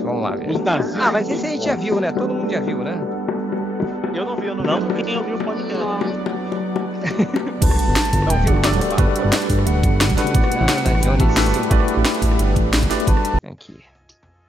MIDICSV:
0, 0, Header, 1, 7, 480
1, 0, Start_track
1, 0, Key_signature, 1, "major"
1, 0, Tempo, 340909
1, 1128, Time_signature, 4, 2, 24, 8
1, 18850, End_track
2, 0, Start_track
2, 0, Title_t, "Flute"
2, 0, Program_c, 0, 73
2, 10729, Note_on_c, 0, 81, 121
2, 11691, Note_on_c, 0, 79, 114
2, 11713, Note_off_c, 0, 81, 0
2, 11933, Note_on_c, 0, 78, 101
2, 11954, Note_off_c, 0, 79, 0
2, 12164, Note_off_c, 0, 78, 0
2, 12172, Note_on_c, 0, 76, 97
2, 12257, Note_off_c, 0, 76, 0
2, 12410, Note_on_c, 0, 74, 94
2, 12632, Note_off_c, 0, 74, 0
2, 12649, Note_on_c, 0, 74, 98
2, 13611, Note_on_c, 0, 78, 104
2, 13632, Note_off_c, 0, 74, 0
2, 14323, Note_off_c, 0, 78, 0
2, 14331, Note_on_c, 0, 78, 116
2, 15527, Note_on_c, 0, 79, 109
2, 15548, Note_off_c, 0, 78, 0
2, 15767, Note_on_c, 0, 81, 100
2, 15788, Note_off_c, 0, 79, 0
2, 16727, Note_off_c, 0, 81, 0
2, 18407, Note_on_c, 0, 81, 121
2, 18850, Note_off_c, 0, 81, 0
2, 18850, End_track
3, 0, Start_track
3, 0, Title_t, "Tine electric piano"
3, 0, Program_c, 1, 4
3, 0, Control_c, 1, 64, 127
3, 0, Note_on_c, 1, 57, 75
3, 0, Note_on_c, 1, 64, 72
3, 0, Note_on_c, 1, 66, 68
3, 0, Note_on_c, 1, 67, 65
3, 0, Note_on_c, 1, 71, 65
3, 0, Note_on_c, 1, 74, 83
3, 3013, Note_off_c, 1, 57, 0
3, 3016, Note_off_c, 1, 64, 0
3, 3020, Note_off_c, 1, 66, 0
3, 3022, Note_off_c, 1, 67, 0
3, 3026, Note_off_c, 1, 71, 0
3, 3028, Note_off_c, 1, 74, 0
3, 3034, Note_on_c, 1, 55, 75
3, 3042, Note_on_c, 1, 62, 70
3, 3050, Note_on_c, 1, 66, 67
3, 3057, Note_on_c, 1, 69, 64
3, 3064, Note_on_c, 1, 71, 83
3, 3066, Control_c, 1, 64, 0
3, 3317, Control_c, 1, 64, 127
3, 6614, Note_off_c, 1, 55, 0
3, 6618, Note_off_c, 1, 62, 0
3, 6622, Note_off_c, 1, 66, 0
3, 6626, Note_off_c, 1, 69, 0
3, 6629, Note_off_c, 1, 71, 0
3, 6633, Note_on_c, 1, 54, 74
3, 6641, Note_on_c, 1, 62, 70
3, 6647, Note_on_c, 1, 64, 68
3, 6656, Note_on_c, 1, 69, 69
3, 6664, Note_on_c, 1, 71, 85
3, 6668, Control_c, 1, 64, 0
3, 6873, Control_c, 1, 64, 127
3, 10454, Note_off_c, 1, 54, 0
3, 10458, Note_off_c, 1, 62, 0
3, 10461, Note_off_c, 1, 64, 0
3, 10465, Note_off_c, 1, 69, 0
3, 10469, Note_off_c, 1, 71, 0
3, 10712, Note_on_c, 1, 55, 70
3, 10720, Note_on_c, 1, 62, 68
3, 10728, Note_on_c, 1, 66, 70
3, 10736, Note_on_c, 1, 69, 67
3, 10742, Note_on_c, 1, 71, 82
3, 10748, Control_c, 1, 64, 0
3, 11024, Control_c, 1, 64, 127
3, 11893, Note_off_c, 1, 55, 0
3, 11897, Note_off_c, 1, 62, 0
3, 11901, Note_off_c, 1, 66, 0
3, 11905, Note_off_c, 1, 69, 0
3, 11908, Note_off_c, 1, 71, 0
3, 11923, Note_on_c, 1, 55, 87
3, 11926, Note_on_c, 1, 62, 81
3, 11929, Note_on_c, 1, 66, 78
3, 11934, Note_on_c, 1, 69, 79
3, 11937, Note_on_c, 1, 74, 90
3, 12139, Note_off_c, 1, 55, 0
3, 12140, Note_off_c, 1, 62, 0
3, 12142, Note_off_c, 1, 66, 0
3, 12144, Note_off_c, 1, 69, 0
3, 12146, Note_off_c, 1, 74, 0
3, 12162, Note_on_c, 1, 55, 100
3, 12166, Note_on_c, 1, 62, 90
3, 12170, Note_on_c, 1, 66, 95
3, 12174, Note_on_c, 1, 69, 90
3, 12177, Note_on_c, 1, 74, 109
3, 12615, Note_off_c, 1, 55, 0
3, 12620, Note_off_c, 1, 62, 0
3, 12622, Note_off_c, 1, 66, 0
3, 12624, Note_off_c, 1, 69, 0
3, 12626, Note_off_c, 1, 74, 0
3, 12631, Note_on_c, 1, 55, 96
3, 12640, Note_on_c, 1, 62, 94
3, 12648, Note_on_c, 1, 66, 94
3, 12654, Note_on_c, 1, 69, 87
3, 12661, Note_on_c, 1, 71, 109
3, 13813, Note_off_c, 1, 55, 0
3, 13817, Note_off_c, 1, 62, 0
3, 13822, Note_off_c, 1, 66, 0
3, 13824, Note_off_c, 1, 69, 0
3, 13828, Note_off_c, 1, 71, 0
3, 14319, Note_on_c, 1, 55, 94
3, 14323, Note_on_c, 1, 62, 86
3, 14328, Note_on_c, 1, 66, 85
3, 14331, Note_on_c, 1, 69, 86
3, 14335, Note_on_c, 1, 71, 104
3, 14461, Note_off_c, 1, 55, 0
3, 14463, Note_off_c, 1, 62, 0
3, 14465, Note_off_c, 1, 66, 0
3, 14467, Note_off_c, 1, 69, 0
3, 14468, Note_off_c, 1, 71, 0
3, 14551, Note_on_c, 1, 57, 78
3, 14559, Note_on_c, 1, 64, 69
3, 14564, Note_on_c, 1, 66, 66
3, 14570, Note_on_c, 1, 67, 70
3, 14577, Note_on_c, 1, 71, 69
3, 14583, Control_c, 1, 64, 0
3, 14583, Note_on_c, 1, 74, 83
3, 14876, Control_c, 1, 64, 127
3, 15733, Note_off_c, 1, 57, 0
3, 15737, Note_off_c, 1, 64, 0
3, 15739, Note_off_c, 1, 66, 0
3, 15742, Note_off_c, 1, 67, 0
3, 15746, Note_off_c, 1, 71, 0
3, 15749, Note_off_c, 1, 74, 0
3, 15761, Note_on_c, 1, 57, 83
3, 15764, Note_on_c, 1, 64, 80
3, 15768, Note_on_c, 1, 66, 78
3, 15770, Note_on_c, 1, 67, 78
3, 15773, Note_on_c, 1, 71, 79
3, 15776, Note_on_c, 1, 76, 97
3, 15978, Note_off_c, 1, 57, 0
3, 15979, Note_off_c, 1, 64, 0
3, 15981, Note_off_c, 1, 66, 0
3, 15982, Note_off_c, 1, 67, 0
3, 15984, Note_off_c, 1, 71, 0
3, 15985, Note_off_c, 1, 76, 0
3, 15997, Note_on_c, 1, 57, 97
3, 16000, Note_on_c, 1, 64, 89
3, 16002, Note_on_c, 1, 66, 95
3, 16007, Note_on_c, 1, 67, 93
3, 16009, Note_on_c, 1, 71, 92
3, 16012, Note_on_c, 1, 76, 109
3, 16456, Note_off_c, 1, 57, 0
3, 16457, Note_off_c, 1, 64, 0
3, 16459, Note_off_c, 1, 66, 0
3, 16461, Note_off_c, 1, 67, 0
3, 16462, Note_off_c, 1, 71, 0
3, 16463, Note_off_c, 1, 76, 0
3, 16472, Note_on_c, 1, 57, 100
3, 16477, Note_on_c, 1, 64, 91
3, 16484, Note_on_c, 1, 66, 88
3, 16488, Note_on_c, 1, 67, 92
3, 16496, Note_on_c, 1, 71, 93
3, 16502, Note_on_c, 1, 74, 111
3, 17653, Note_off_c, 1, 57, 0
3, 17656, Note_off_c, 1, 64, 0
3, 17659, Note_off_c, 1, 66, 0
3, 17661, Note_off_c, 1, 67, 0
3, 17665, Note_off_c, 1, 71, 0
3, 17669, Note_off_c, 1, 74, 0
3, 18160, Note_on_c, 1, 57, 95
3, 18163, Note_on_c, 1, 64, 87
3, 18166, Note_on_c, 1, 66, 84
3, 18168, Note_on_c, 1, 67, 86
3, 18172, Note_on_c, 1, 71, 85
3, 18176, Note_on_c, 1, 74, 108
3, 18301, Note_off_c, 1, 57, 0
3, 18303, Note_off_c, 1, 64, 0
3, 18304, Note_off_c, 1, 66, 0
3, 18305, Note_off_c, 1, 67, 0
3, 18307, Note_off_c, 1, 71, 0
3, 18309, Note_off_c, 1, 74, 0
3, 18393, Note_on_c, 1, 55, 73
3, 18400, Note_on_c, 1, 62, 72
3, 18407, Note_on_c, 1, 66, 72
3, 18415, Note_on_c, 1, 69, 66
3, 18422, Note_on_c, 1, 71, 82
3, 18425, Control_c, 1, 64, 0
3, 18635, Control_c, 1, 64, 127
3, 18850, Note_off_c, 1, 55, 0
3, 18850, Note_off_c, 1, 62, 0
3, 18850, Note_off_c, 1, 66, 0
3, 18850, Note_off_c, 1, 69, 0
3, 18850, Note_off_c, 1, 71, 0
3, 18850, End_track
4, 0, Start_track
4, 0, Title_t, "Analog synth pad"
4, 0, Program_c, 2, 89
4, 0, Note_on_c, 2, 55, 82
4, 0, Note_on_c, 2, 59, 74
4, 0, Note_on_c, 2, 62, 75
4, 0, Note_on_c, 2, 69, 90
4, 0, Note_on_c, 2, 78, 75
4, 3007, Note_off_c, 2, 62, 0
4, 6589, Note_off_c, 2, 55, 0
4, 6589, Note_off_c, 2, 69, 0
4, 6647, Note_on_c, 2, 54, 81
4, 6647, Note_on_c, 2, 74, 88
4, 10670, Note_off_c, 2, 59, 0
4, 10671, Note_off_c, 2, 78, 0
4, 10686, Note_off_c, 2, 54, 0
4, 10686, Note_off_c, 2, 74, 0
4, 10730, Note_on_c, 2, 71, 89
4, 10731, Note_on_c, 2, 57, 89
4, 10732, Note_on_c, 2, 78, 74
4, 14531, Note_off_c, 2, 57, 0
4, 14566, Note_on_c, 2, 62, 80
4, 14568, Note_on_c, 2, 55, 85
4, 18353, Note_off_c, 2, 71, 0
4, 18369, Note_off_c, 2, 55, 0
4, 18369, Note_off_c, 2, 62, 0
4, 18404, Note_on_c, 2, 57, 88
4, 18404, Note_on_c, 2, 71, 93
4, 18850, Note_off_c, 2, 57, 0
4, 18850, Note_off_c, 2, 71, 0
4, 18850, Note_off_c, 2, 78, 0
4, 18850, End_track
5, 0, Start_track
5, 0, Title_t, "Analog synth bass"
5, 0, Program_c, 3, 38
5, 10727, Note_on_c, 3, 31, 101
5, 10844, Note_off_c, 3, 31, 0
5, 11095, Note_on_c, 3, 31, 95
5, 11196, Note_off_c, 3, 31, 0
5, 11445, Note_on_c, 3, 31, 101
5, 11664, Note_off_c, 3, 31, 0
5, 11687, Note_on_c, 3, 26, 93
5, 11926, Note_on_c, 3, 31, 91
5, 11947, Note_off_c, 3, 26, 0
5, 12297, Note_on_c, 3, 26, 97
5, 12318, Note_off_c, 3, 31, 0
5, 12396, Note_off_c, 3, 26, 0
5, 12648, Note_on_c, 3, 31, 100
5, 12764, Note_off_c, 3, 31, 0
5, 13015, Note_on_c, 3, 31, 98
5, 13116, Note_off_c, 3, 31, 0
5, 13367, Note_on_c, 3, 31, 105
5, 13585, Note_off_c, 3, 31, 0
5, 13604, Note_on_c, 3, 26, 88
5, 13848, Note_on_c, 3, 31, 86
5, 13869, Note_off_c, 3, 26, 0
5, 14215, Note_on_c, 3, 26, 95
5, 14236, Note_off_c, 3, 31, 0
5, 14316, Note_off_c, 3, 26, 0
5, 14566, Note_on_c, 3, 33, 97
5, 14683, Note_off_c, 3, 33, 0
5, 14936, Note_on_c, 3, 33, 99
5, 15036, Note_off_c, 3, 33, 0
5, 15286, Note_on_c, 3, 33, 104
5, 15505, Note_off_c, 3, 33, 0
5, 15529, Note_on_c, 3, 31, 93
5, 15765, Note_on_c, 3, 33, 89
5, 15787, Note_off_c, 3, 31, 0
5, 16138, Note_on_c, 3, 31, 92
5, 16159, Note_off_c, 3, 33, 0
5, 16237, Note_off_c, 3, 31, 0
5, 16486, Note_on_c, 3, 33, 96
5, 16603, Note_off_c, 3, 33, 0
5, 16856, Note_on_c, 3, 33, 94
5, 16956, Note_off_c, 3, 33, 0
5, 17205, Note_on_c, 3, 33, 98
5, 17424, Note_off_c, 3, 33, 0
5, 17448, Note_on_c, 3, 31, 89
5, 17686, Note_on_c, 3, 33, 89
5, 17707, Note_off_c, 3, 31, 0
5, 18056, Note_on_c, 3, 31, 93
5, 18077, Note_off_c, 3, 33, 0
5, 18156, Note_off_c, 3, 31, 0
5, 18407, Note_on_c, 3, 31, 100
5, 18524, Note_off_c, 3, 31, 0
5, 18777, Note_on_c, 3, 31, 97
5, 18850, Note_off_c, 3, 31, 0
5, 18850, End_track
6, 0, Start_track
6, 0, Title_t, "Sub drop"
6, 0, Program_c, 4, 103
6, 10727, Note_on_c, 4, 60, 76
6, 12648, Note_off_c, 4, 60, 0
6, 18850, End_track
7, 0, Start_track
7, 0, Title_t, "Drums"
7, 415, Note_on_c, 9, 60, 57
7, 556, Note_off_c, 9, 60, 0
7, 775, Note_on_c, 9, 60, 101
7, 915, Note_off_c, 9, 60, 0
7, 1124, Note_on_c, 9, 60, 100
7, 1265, Note_off_c, 9, 60, 0
7, 1493, Note_on_c, 9, 60, 66
7, 1634, Note_off_c, 9, 60, 0
7, 1845, Note_on_c, 9, 60, 79
7, 1986, Note_off_c, 9, 60, 0
7, 2332, Note_on_c, 9, 60, 66
7, 2473, Note_off_c, 9, 60, 0
7, 2706, Note_on_c, 9, 60, 93
7, 2847, Note_off_c, 9, 60, 0
7, 3050, Note_on_c, 9, 60, 90
7, 3190, Note_off_c, 9, 60, 0
7, 3423, Note_on_c, 9, 60, 61
7, 3564, Note_off_c, 9, 60, 0
7, 3767, Note_on_c, 9, 60, 82
7, 3907, Note_off_c, 9, 60, 0
7, 4253, Note_on_c, 9, 60, 57
7, 4394, Note_off_c, 9, 60, 0
7, 4624, Note_on_c, 9, 60, 98
7, 4765, Note_off_c, 9, 60, 0
7, 4961, Note_on_c, 9, 60, 77
7, 5102, Note_off_c, 9, 60, 0
7, 5350, Note_on_c, 9, 60, 63
7, 5490, Note_off_c, 9, 60, 0
7, 5683, Note_on_c, 9, 60, 84
7, 5824, Note_off_c, 9, 60, 0
7, 6167, Note_on_c, 9, 60, 63
7, 6308, Note_off_c, 9, 60, 0
7, 6539, Note_on_c, 9, 60, 83
7, 6680, Note_off_c, 9, 60, 0
7, 6896, Note_on_c, 9, 60, 85
7, 7036, Note_off_c, 9, 60, 0
7, 7258, Note_on_c, 9, 60, 64
7, 7399, Note_off_c, 9, 60, 0
7, 7607, Note_on_c, 9, 60, 83
7, 7748, Note_off_c, 9, 60, 0
7, 8091, Note_on_c, 9, 60, 58
7, 8232, Note_off_c, 9, 60, 0
7, 8464, Note_on_c, 9, 60, 87
7, 8605, Note_off_c, 9, 60, 0
7, 8815, Note_on_c, 9, 60, 91
7, 8955, Note_off_c, 9, 60, 0
7, 9178, Note_on_c, 9, 60, 64
7, 9319, Note_off_c, 9, 60, 0
7, 9514, Note_on_c, 9, 60, 86
7, 9655, Note_off_c, 9, 60, 0
7, 10006, Note_on_c, 9, 60, 63
7, 10147, Note_off_c, 9, 60, 0
7, 10362, Note_on_c, 9, 60, 93
7, 10503, Note_off_c, 9, 60, 0
7, 10725, Note_on_c, 9, 36, 120
7, 10729, Note_on_c, 9, 42, 99
7, 10729, Note_on_c, 9, 49, 102
7, 10859, Note_on_c, 9, 37, 62
7, 10866, Note_off_c, 9, 36, 0
7, 10870, Note_off_c, 9, 42, 0
7, 10870, Note_off_c, 9, 49, 0
7, 10968, Note_on_c, 9, 42, 68
7, 11000, Note_off_c, 9, 37, 0
7, 11109, Note_off_c, 9, 42, 0
7, 11208, Note_on_c, 9, 38, 125
7, 11208, Note_on_c, 9, 42, 97
7, 11337, Note_off_c, 9, 42, 0
7, 11337, Note_on_c, 9, 42, 38
7, 11349, Note_off_c, 9, 38, 0
7, 11446, Note_on_c, 9, 36, 60
7, 11447, Note_on_c, 9, 46, 72
7, 11477, Note_off_c, 9, 42, 0
7, 11577, Note_on_c, 9, 37, 54
7, 11586, Note_off_c, 9, 36, 0
7, 11588, Note_off_c, 9, 46, 0
7, 11688, Note_on_c, 9, 42, 97
7, 11718, Note_off_c, 9, 37, 0
7, 11829, Note_off_c, 9, 42, 0
7, 11926, Note_on_c, 9, 36, 109
7, 11929, Note_on_c, 9, 42, 72
7, 12059, Note_on_c, 9, 37, 36
7, 12067, Note_off_c, 9, 36, 0
7, 12069, Note_off_c, 9, 42, 0
7, 12168, Note_on_c, 9, 38, 119
7, 12168, Note_on_c, 9, 42, 95
7, 12200, Note_off_c, 9, 37, 0
7, 12298, Note_off_c, 9, 42, 0
7, 12298, Note_on_c, 9, 42, 40
7, 12309, Note_off_c, 9, 38, 0
7, 12410, Note_on_c, 9, 37, 48
7, 12410, Note_on_c, 9, 46, 73
7, 12439, Note_off_c, 9, 42, 0
7, 12539, Note_on_c, 9, 42, 40
7, 12551, Note_off_c, 9, 37, 0
7, 12551, Note_off_c, 9, 46, 0
7, 12647, Note_on_c, 9, 36, 127
7, 12648, Note_off_c, 9, 42, 0
7, 12648, Note_on_c, 9, 42, 96
7, 12788, Note_off_c, 9, 36, 0
7, 12789, Note_off_c, 9, 42, 0
7, 12892, Note_on_c, 9, 42, 68
7, 13033, Note_off_c, 9, 42, 0
7, 13130, Note_on_c, 9, 38, 127
7, 13130, Note_on_c, 9, 42, 94
7, 13261, Note_off_c, 9, 42, 0
7, 13261, Note_on_c, 9, 42, 36
7, 13271, Note_off_c, 9, 38, 0
7, 13367, Note_on_c, 9, 36, 65
7, 13371, Note_on_c, 9, 46, 74
7, 13402, Note_off_c, 9, 42, 0
7, 13499, Note_on_c, 9, 37, 51
7, 13508, Note_off_c, 9, 36, 0
7, 13512, Note_off_c, 9, 46, 0
7, 13611, Note_on_c, 9, 42, 98
7, 13640, Note_off_c, 9, 37, 0
7, 13752, Note_off_c, 9, 42, 0
7, 13847, Note_on_c, 9, 36, 112
7, 13851, Note_on_c, 9, 42, 68
7, 13988, Note_off_c, 9, 36, 0
7, 13992, Note_off_c, 9, 42, 0
7, 14091, Note_on_c, 9, 38, 124
7, 14091, Note_on_c, 9, 42, 90
7, 14216, Note_on_c, 9, 36, 62
7, 14219, Note_off_c, 9, 42, 0
7, 14219, Note_on_c, 9, 42, 37
7, 14232, Note_off_c, 9, 38, 0
7, 14330, Note_on_c, 9, 38, 38
7, 14330, Note_on_c, 9, 46, 72
7, 14357, Note_off_c, 9, 36, 0
7, 14360, Note_off_c, 9, 42, 0
7, 14459, Note_on_c, 9, 42, 38
7, 14471, Note_off_c, 9, 38, 0
7, 14471, Note_off_c, 9, 46, 0
7, 14567, Note_on_c, 9, 36, 127
7, 14569, Note_off_c, 9, 42, 0
7, 14569, Note_on_c, 9, 42, 93
7, 14697, Note_on_c, 9, 37, 60
7, 14707, Note_off_c, 9, 36, 0
7, 14710, Note_off_c, 9, 42, 0
7, 14806, Note_on_c, 9, 42, 65
7, 14838, Note_off_c, 9, 37, 0
7, 14947, Note_off_c, 9, 42, 0
7, 15047, Note_on_c, 9, 38, 127
7, 15047, Note_on_c, 9, 42, 91
7, 15177, Note_off_c, 9, 42, 0
7, 15177, Note_on_c, 9, 42, 36
7, 15188, Note_off_c, 9, 38, 0
7, 15286, Note_on_c, 9, 36, 63
7, 15287, Note_on_c, 9, 46, 75
7, 15317, Note_off_c, 9, 42, 0
7, 15416, Note_on_c, 9, 37, 49
7, 15427, Note_off_c, 9, 36, 0
7, 15428, Note_off_c, 9, 46, 0
7, 15527, Note_on_c, 9, 42, 89
7, 15557, Note_off_c, 9, 37, 0
7, 15668, Note_off_c, 9, 42, 0
7, 15765, Note_on_c, 9, 36, 113
7, 15769, Note_on_c, 9, 42, 66
7, 15899, Note_on_c, 9, 37, 37
7, 15906, Note_off_c, 9, 36, 0
7, 15910, Note_off_c, 9, 42, 0
7, 16006, Note_on_c, 9, 38, 127
7, 16006, Note_on_c, 9, 42, 87
7, 16040, Note_off_c, 9, 37, 0
7, 16139, Note_off_c, 9, 42, 0
7, 16139, Note_on_c, 9, 42, 36
7, 16147, Note_off_c, 9, 38, 0
7, 16248, Note_on_c, 9, 37, 49
7, 16248, Note_on_c, 9, 46, 75
7, 16279, Note_off_c, 9, 42, 0
7, 16378, Note_on_c, 9, 42, 37
7, 16388, Note_off_c, 9, 37, 0
7, 16388, Note_off_c, 9, 46, 0
7, 16486, Note_on_c, 9, 36, 126
7, 16487, Note_off_c, 9, 42, 0
7, 16487, Note_on_c, 9, 42, 91
7, 16617, Note_on_c, 9, 37, 58
7, 16626, Note_off_c, 9, 36, 0
7, 16628, Note_off_c, 9, 42, 0
7, 16729, Note_on_c, 9, 42, 62
7, 16758, Note_off_c, 9, 37, 0
7, 16869, Note_off_c, 9, 42, 0
7, 16969, Note_on_c, 9, 38, 122
7, 16969, Note_on_c, 9, 42, 89
7, 17099, Note_off_c, 9, 42, 0
7, 17099, Note_on_c, 9, 42, 37
7, 17110, Note_off_c, 9, 38, 0
7, 17206, Note_on_c, 9, 36, 59
7, 17210, Note_on_c, 9, 46, 79
7, 17240, Note_off_c, 9, 42, 0
7, 17339, Note_on_c, 9, 37, 49
7, 17347, Note_off_c, 9, 36, 0
7, 17351, Note_off_c, 9, 46, 0
7, 17449, Note_on_c, 9, 42, 92
7, 17480, Note_off_c, 9, 37, 0
7, 17590, Note_off_c, 9, 42, 0
7, 17686, Note_on_c, 9, 36, 106
7, 17691, Note_on_c, 9, 42, 64
7, 17827, Note_off_c, 9, 36, 0
7, 17832, Note_off_c, 9, 42, 0
7, 17930, Note_on_c, 9, 38, 127
7, 17930, Note_on_c, 9, 42, 89
7, 18056, Note_on_c, 9, 36, 68
7, 18062, Note_off_c, 9, 42, 0
7, 18062, Note_on_c, 9, 42, 35
7, 18070, Note_off_c, 9, 38, 0
7, 18172, Note_on_c, 9, 38, 39
7, 18172, Note_on_c, 9, 46, 82
7, 18196, Note_off_c, 9, 36, 0
7, 18202, Note_off_c, 9, 42, 0
7, 18303, Note_on_c, 9, 42, 37
7, 18312, Note_off_c, 9, 38, 0
7, 18312, Note_off_c, 9, 46, 0
7, 18406, Note_on_c, 9, 36, 124
7, 18413, Note_off_c, 9, 42, 0
7, 18413, Note_on_c, 9, 42, 90
7, 18543, Note_on_c, 9, 37, 54
7, 18547, Note_off_c, 9, 36, 0
7, 18554, Note_off_c, 9, 42, 0
7, 18653, Note_on_c, 9, 42, 62
7, 18684, Note_off_c, 9, 37, 0
7, 18794, Note_off_c, 9, 42, 0
7, 18850, End_track
0, 0, End_of_file